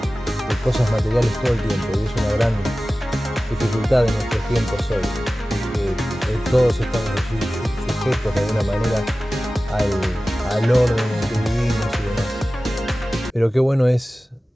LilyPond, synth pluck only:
\new Staff \with { instrumentName = "Synth pluck" } { \time 4/4 \key des \lydian \tempo 4 = 126 r8 <aes, aes c' ees' g' aes'>4 <aes, aes c' ees' g' aes'>16 r8. <aes, aes c' ees' g' aes'>4 <des aes c' ees' g' aes'>16 r16 | r8 <des aes c' des' f' aes'>4 <des aes c' des' f' bes'>16 r8. <des aes c' des' f' c''>8 r8 <bes, aes c' des' f' aes'>16 r16 | r8 <bes, aes bes des' f' aes'>4 <bes, aes bes des' f' bes'>16 r8. <bes, aes bes des' f' aes'>4 <aes bes des' f' g'>16 r16 | r8 <aes c' ees' f' aes'>4 <aes c' ees' f' bes'>16 r8. <aes c' ees' f' aes'>4 <aes, aes c' ees' f' g'>16 r16 |
r8 <aes, aes c' ees' g' aes'>4 <aes, aes c' ees' g' aes'>16 r8. <aes, aes c' ees' g' aes'>4 <des aes c' ees' g' aes'>16 r16 | r8 <des aes c' des' f' aes'>4 <des aes c' des' f' bes'>16 r8. <des aes c' des' f' c''>8 r8 <bes, aes c' des' f' aes'>16 r16 | r8 <bes, aes bes des' f' aes'>4 <bes, aes bes des' f' bes'>16 r8. <bes, aes bes des' f' aes'>4 <aes bes des' f' g'>16 r16 | }